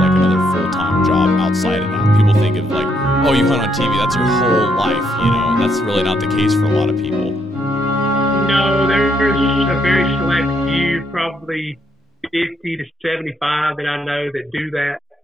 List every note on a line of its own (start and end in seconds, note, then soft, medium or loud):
0.00 0.71 F#2 soft
0.00 0.75 A#3 soft
0.00 0.87 C#4 soft
0.00 0.37 F#4 medium
0.00 0.84 A#4 soft
0.00 0.91 C#5 soft
0.16 0.25 A#3 soft
0.16 0.24 C#4 soft
0.16 0.24 C#5 soft
0.35 0.55 F4 medium
0.53 0.62 A#3 soft
0.53 0.63 C#4 soft
0.53 0.74 D#4 medium
0.53 0.61 C#5 soft
0.72 1.90 F#2 soft
0.72 0.90 C#4 soft
0.76 1.92 A#3 soft
0.81 3.02 D#4 soft
0.85 1.27 F4 medium
0.85 1.97 A#4 soft
0.90 1.18 F#1 soft
0.90 1.20 F#2 soft
1.24 1.34 A#3 soft
1.24 2.52 D#4 soft
1.24 1.34 D#4 soft
1.24 1.32 A#4 soft
1.62 1.71 A#3 soft
1.62 1.70 D#4 soft
1.62 1.71 A#4 soft
1.80 2.97 G#2 soft
1.84 2.99 C4 soft
1.88 3.02 F#4 soft
1.93 2.99 G#4 soft
1.97 2.26 G#1 soft
1.97 2.27 G#2 medium
2.34 2.42 F#3 soft
2.34 2.43 D#4 soft
2.34 2.42 C5 soft
2.69 2.78 F#3 soft
2.69 2.90 C#4 medium
2.69 2.78 D#4 soft
2.69 2.79 C5 soft
2.87 4.04 C#3 soft
2.87 3.06 D#4 soft
2.91 3.97 C#4 soft
2.96 4.02 F4 soft
3.00 4.06 G#4 soft
3.05 3.33 C#2 soft
3.05 3.34 C#3 soft
3.05 3.24 C#4 medium
3.23 3.61 A#4 medium
3.40 3.49 F3 soft
3.40 3.49 C#4 soft
3.40 3.48 C#5 soft
3.59 3.77 G#4 medium
3.77 3.86 F3 soft
3.77 3.86 C#4 soft
3.77 4.13 F4 medium
3.77 3.86 C#5 soft
3.94 5.11 B2 soft
3.98 5.05 C#4 soft
4.03 5.15 F4 soft
4.07 5.18 G#4 soft
4.12 4.39 B1 soft
4.12 4.41 B2 soft
4.12 4.29 G#4 medium
4.28 4.66 F#4 medium
4.48 4.56 F3 soft
4.48 4.57 C#4 soft
4.48 4.56 C#5 soft
4.65 4.85 F4 medium
4.84 4.93 F3 soft
4.84 4.93 C#4 soft
4.84 5.01 D#4 medium
4.84 4.92 C#5 soft
5.01 6.23 A#2 soft
5.01 5.20 C#4 medium
5.06 6.25 C#4 soft
5.10 6.21 F#4 soft
5.15 5.57 F4 medium
5.15 6.29 A#4 soft
5.19 5.47 A#1 soft
5.19 5.48 A#2 soft
5.55 5.65 F#3 soft
5.55 5.64 C#4 soft
5.55 6.90 D#4 soft
5.55 5.64 C#5 soft
5.94 6.02 F#3 soft
5.94 6.02 C#4 soft
5.94 6.04 C#5 soft
6.13 7.46 G#2 soft
6.17 7.49 D#4 soft
6.22 7.51 F#4 soft
6.26 7.53 C5 soft
6.30 6.60 G#1 soft
6.30 6.62 G#2 soft
6.69 6.77 F#3 soft
6.69 6.78 C4 soft
6.69 6.77 D#5 soft
7.11 7.19 F#3 soft
7.11 7.20 C4 soft
7.11 7.19 D#5 soft
7.53 10.75 C#2 soft
7.53 10.74 C#3 soft
7.53 11.44 C#3 soft
7.53 10.74 G#3 soft
7.53 10.74 C#4 soft
7.53 10.75 C#4 soft
7.53 10.75 F5 soft
7.60 11.48 C#4 soft
7.67 11.51 F4 soft
7.74 11.55 G#4 soft
7.81 11.58 C#5 soft
7.88 11.62 G#5 soft